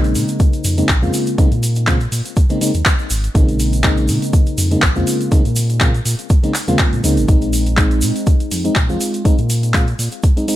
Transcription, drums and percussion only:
0.04 closed hi-hat, shaker
0.15 open hi-hat, shaker
0.28 closed hi-hat, shaker
0.40 kick, closed hi-hat, shaker
0.53 closed hi-hat, shaker
0.64 open hi-hat, shaker
0.78 closed hi-hat, shaker
0.89 kick, clap, closed hi-hat, shaker
1.03 shaker
1.13 open hi-hat, shaker
1.27 closed hi-hat, shaker
1.38 kick, closed hi-hat, shaker
1.52 closed hi-hat, shaker
1.63 open hi-hat, shaker
1.75 closed hi-hat, shaker
1.87 kick, clap, closed hi-hat, shaker
2.00 closed hi-hat, shaker
2.12 open hi-hat, shaker
2.25 closed hi-hat, shaker
2.36 kick, closed hi-hat, shaker
2.50 closed hi-hat, shaker
2.61 open hi-hat, shaker
2.74 closed hi-hat, shaker
2.85 kick, clap, closed hi-hat, shaker
2.99 shaker
3.10 open hi-hat, shaker
3.24 closed hi-hat, shaker
3.35 kick, closed hi-hat, shaker
3.48 closed hi-hat, shaker
3.60 open hi-hat, shaker
3.73 closed hi-hat, shaker
3.84 kick, clap, closed hi-hat, shaker
3.97 closed hi-hat, shaker
4.08 open hi-hat, shaker
4.22 closed hi-hat, shaker
4.33 kick, closed hi-hat, shaker
4.47 closed hi-hat, shaker
4.58 open hi-hat, shaker
4.71 closed hi-hat, shaker
4.82 kick, clap, closed hi-hat, shaker
4.96 shaker
5.07 open hi-hat, shaker
5.21 closed hi-hat, shaker
5.32 kick, closed hi-hat, shaker
5.45 closed hi-hat, shaker
5.56 open hi-hat, shaker
5.70 closed hi-hat, shaker
5.80 kick, clap, closed hi-hat, shaker
5.94 closed hi-hat, shaker
6.05 open hi-hat, shaker
6.19 closed hi-hat, shaker
6.30 kick, closed hi-hat, shaker
6.44 closed hi-hat, shaker
6.54 clap, open hi-hat, shaker
6.68 closed hi-hat, shaker
6.79 kick, clap, closed hi-hat, shaker
6.93 closed hi-hat, shaker
7.04 open hi-hat, shaker
7.17 closed hi-hat, shaker
7.28 kick, closed hi-hat, shaker
7.42 closed hi-hat, shaker
7.53 open hi-hat, shaker
7.66 closed hi-hat, shaker
7.77 kick, clap, closed hi-hat, shaker
7.91 closed hi-hat, shaker
8.01 open hi-hat, shaker
8.16 closed hi-hat, shaker
8.27 kick, closed hi-hat, shaker
8.40 closed hi-hat, shaker
8.51 open hi-hat, shaker
8.65 closed hi-hat, shaker
8.75 kick, clap, closed hi-hat, shaker
8.90 shaker
9.01 open hi-hat, shaker
9.14 closed hi-hat, shaker
9.25 kick, closed hi-hat, shaker
9.38 closed hi-hat, shaker
9.50 open hi-hat, shaker
9.63 closed hi-hat, shaker
9.74 kick, clap, closed hi-hat, shaker
9.87 closed hi-hat, shaker
9.99 open hi-hat, shaker
10.11 closed hi-hat, shaker
10.23 kick, closed hi-hat, shaker
10.37 closed hi-hat, shaker
10.48 open hi-hat, shaker

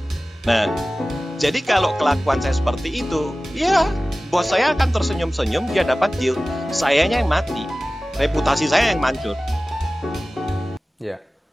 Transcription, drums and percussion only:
0.10 hi-hat pedal, ride
0.43 ride
0.77 hi-hat pedal, ride
1.10 ride
1.44 hi-hat pedal, ride
1.64 ride
1.76 ride
2.11 hi-hat pedal, ride
2.32 kick, ride
2.44 ride
2.77 hi-hat pedal, ride
2.98 ride
3.44 hi-hat pedal, ride
3.65 ride
3.78 ride
4.12 hi-hat pedal, ride
4.34 ride
4.45 ride
4.79 hi-hat pedal, ride
5.12 ride
5.46 hi-hat pedal, ride
5.67 snare, ride
5.80 ride
6.12 hi-hat pedal, ride
6.34 ride
6.46 ride
6.68 snare
6.80 hi-hat pedal, ride
7.01 kick, ride
7.13 ride
7.47 hi-hat pedal, ride
7.69 ride
7.80 ride
8.13 hi-hat pedal, ride
8.34 ride
8.47 ride
8.80 hi-hat pedal, ride
9.02 ride
9.14 ride
9.47 hi-hat pedal, ride
9.68 ride
9.80 ride
10.14 hi-hat pedal, ride
10.48 ride

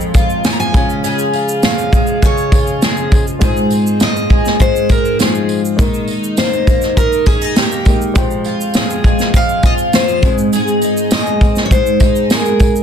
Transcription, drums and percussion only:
0.01 shaker
0.14 kick, tambourine, shaker
0.30 shaker
0.44 snare, tambourine, shaker
0.60 shaker
0.74 kick, tambourine
0.90 shaker
1.04 tambourine, shaker
1.19 shaker
1.33 tambourine
1.49 shaker
1.63 snare, tambourine, shaker
1.78 shaker
1.93 kick, shaker
2.07 shaker
2.22 kick, tambourine, shaker
2.38 shaker
2.52 kick, tambourine
2.67 shaker
2.82 snare, tambourine, shaker
2.97 shaker
3.12 kick, tambourine
3.27 shaker
3.42 kick, tambourine, shaker
3.57 shaker
3.71 tambourine, shaker
3.87 shaker
4.00 snare, tambourine, shaker
4.17 shaker
4.30 kick
4.46 snare, shaker
4.60 kick, tambourine, shaker
4.76 shaker
4.89 kick, tambourine
5.05 shaker
5.20 snare, tambourine, shaker
5.35 shaker
5.49 tambourine
5.65 shaker
5.79 kick, tambourine, shaker
5.94 shaker
6.08 tambourine
6.24 shaker
6.37 snare, tambourine, shaker
6.53 shaker
6.67 kick, tambourine, shaker
6.82 snare, shaker
6.97 kick, tambourine, shaker
7.13 shaker
7.26 kick, tambourine
7.42 shaker
7.56 snare, tambourine, shaker
7.72 shaker
7.85 kick, tambourine
8.02 shaker
8.16 kick, tambourine, shaker
8.31 shaker
8.44 tambourine
8.61 shaker
8.74 snare, tambourine, shaker
8.90 shaker
9.04 kick, tambourine
9.19 snare, shaker
9.34 kick, tambourine, shaker
9.49 shaker
9.63 kick, tambourine
9.78 shaker
9.93 snare, tambourine, shaker
10.08 shaker
10.22 kick, tambourine
10.38 shaker
10.53 tambourine, shaker
10.68 shaker
10.81 tambourine, shaker
10.97 shaker
11.11 snare, tambourine, shaker
11.27 shaker
11.41 kick, tambourine
11.56 snare, shaker
11.71 kick, shaker
11.87 shaker
12.00 kick, tambourine
12.16 shaker
12.30 snare, tambourine, shaker
12.45 shaker
12.60 kick, tambourine, shaker
12.76 shaker

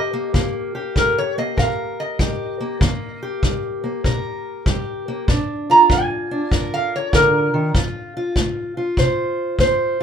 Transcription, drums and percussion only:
0.34 kick
0.96 kick
1.58 kick
2.19 kick
2.81 kick
3.43 kick
4.04 kick
4.66 kick
5.28 kick
5.90 kick
6.51 kick
7.13 kick
7.75 kick
8.36 kick
8.97 kick
9.59 kick

